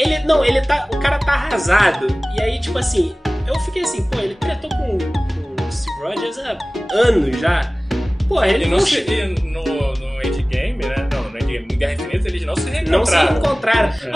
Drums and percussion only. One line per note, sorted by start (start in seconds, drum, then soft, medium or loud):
0.05 kick loud
0.05 closed hi-hat medium
0.34 closed hi-hat medium
0.48 kick loud
0.64 closed hi-hat medium
0.92 closed hi-hat soft
1.07 kick medium
1.21 kick loud
1.21 closed hi-hat medium
1.51 closed hi-hat medium
1.65 kick medium
1.79 cross-stick medium
1.79 snare loud
1.79 closed hi-hat medium
2.09 kick medium
2.09 closed hi-hat medium
2.38 kick loud
2.38 closed hi-hat medium
2.67 closed hi-hat medium
2.81 kick loud
2.97 closed hi-hat medium
3.25 cross-stick medium
3.25 snare loud
3.25 closed hi-hat medium
3.40 kick medium
3.54 kick medium
3.54 closed hi-hat medium
3.84 closed hi-hat medium
3.98 kick medium
4.12 cross-stick medium
4.12 snare loud
4.12 closed hi-hat medium
4.42 closed hi-hat medium
4.71 kick loud
4.71 closed hi-hat medium
5.00 closed hi-hat medium
5.14 kick loud
5.29 cross-stick medium
5.29 closed hi-hat medium
5.58 cross-stick medium
5.58 snare loud
5.58 closed hi-hat soft
5.73 kick medium
7.04 kick loud
7.04 closed hi-hat medium
7.33 closed hi-hat medium
7.47 kick loud
7.62 closed hi-hat medium
7.91 cross-stick medium
7.91 snare loud
7.91 closed hi-hat soft
8.06 kick medium
8.20 kick loud
8.20 closed hi-hat medium
8.49 closed hi-hat medium
8.64 kick medium
8.78 cross-stick medium
8.78 snare loud
8.78 closed hi-hat medium
9.08 closed hi-hat medium
9.37 kick loud
9.37 closed hi-hat medium
9.66 closed hi-hat medium
9.80 kick loud
9.95 closed hi-hat medium
10.24 closed hi-hat medium
10.39 kick medium
10.53 kick loud
10.53 closed hi-hat medium
10.82 closed hi-hat medium
10.97 kick medium
11.11 cross-stick medium
11.11 snare loud
11.11 closed hi-hat medium
11.41 kick medium
11.41 closed hi-hat medium
11.70 kick loud
11.70 closed hi-hat medium
11.99 closed hi-hat medium
12.13 kick loud
12.29 closed hi-hat medium
12.57 cross-stick medium
12.57 snare loud
12.57 closed hi-hat soft
12.72 kick medium
12.86 kick loud
12.86 closed hi-hat medium
13.16 closed hi-hat medium
13.30 kick loud
13.44 cross-stick medium
13.44 cross-stick loud
13.44 snare loud
13.44 closed hi-hat medium
13.74 closed hi-hat medium